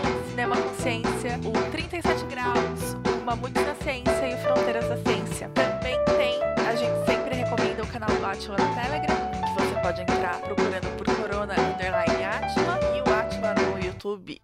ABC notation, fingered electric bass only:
X:1
M:4/4
L:1/16
Q:1/4=120
K:Edor
V:1 name="Fingered electric bass" clef=bass
E,,,2 B,,,2 G,,,2 A,,,2 B,,,2 E,,2 E,,,2 ^D,,,2 | E,,,2 z E,,, E,,2 B,,,2 z2 B,,,2 D,, z =C,, ^C,, | D,,2 A,,,2 G,,,2 A,,,2 A,,,2 D,2 =C,,2 ^C,,2 | D,,2 z D,, D,2 A,,,2 z2 A,,,3 C,, =F,,,2 |
F,,,2 C,,2 A,,,2 B,,,2 C,,2 F,,2 E,,,2 =F,,,2 | F,,,2 z F,,, F,,2 C,,2 z2 C,,2 E,, z =F,,, ^F,,, | G,,,2 D,,2 B,,,2 C,,2 D,,2 G,,2 =F,,,2 ^F,,,2 |]